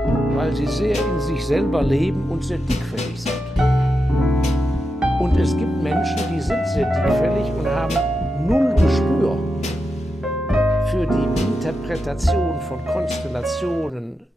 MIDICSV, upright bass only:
0, 0, Header, 1, 2, 480
1, 0, Start_track
1, 0, Tempo, 868307
1, 43, Time_signature, 4, 2, 24, 8
1, 7682, End_track
2, 0, Start_track
2, 0, Title_t, "Upright bass"
2, 0, Program_c, 0, 32
2, 43, Note_on_c, 0, 34, 63
2, 980, Note_off_c, 0, 34, 0
2, 1003, Note_on_c, 0, 29, 60
2, 1463, Note_off_c, 0, 29, 0
2, 1488, Note_on_c, 0, 34, 55
2, 1949, Note_off_c, 0, 34, 0
2, 1969, Note_on_c, 0, 36, 63
2, 2591, Note_off_c, 0, 36, 0
2, 2617, Note_on_c, 0, 38, 44
2, 2764, Note_off_c, 0, 38, 0
2, 2775, Note_on_c, 0, 35, 51
2, 2923, Note_off_c, 0, 35, 0
2, 2934, Note_on_c, 0, 40, 61
2, 3551, Note_off_c, 0, 40, 0
2, 3574, Note_on_c, 0, 43, 45
2, 3722, Note_off_c, 0, 43, 0
2, 3737, Note_on_c, 0, 41, 53
2, 3884, Note_off_c, 0, 41, 0
2, 3901, Note_on_c, 0, 34, 58
2, 4514, Note_off_c, 0, 34, 0
2, 4537, Note_on_c, 0, 37, 47
2, 4683, Note_off_c, 0, 37, 0
2, 4693, Note_on_c, 0, 40, 53
2, 4840, Note_off_c, 0, 40, 0
2, 4847, Note_on_c, 0, 39, 65
2, 5781, Note_off_c, 0, 39, 0
2, 5805, Note_on_c, 0, 32, 63
2, 6260, Note_off_c, 0, 32, 0
2, 6280, Note_on_c, 0, 31, 62
2, 6738, Note_off_c, 0, 31, 0
2, 6760, Note_on_c, 0, 39, 65
2, 7682, Note_off_c, 0, 39, 0
2, 7682, End_track
0, 0, End_of_file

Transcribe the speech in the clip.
weil sie sehr in sich selber leben und sehr dickfällig sind. Und es gibt Menschen, die sind sehr dickfällig und haben null Gespür für die Interpretation von Konstellationen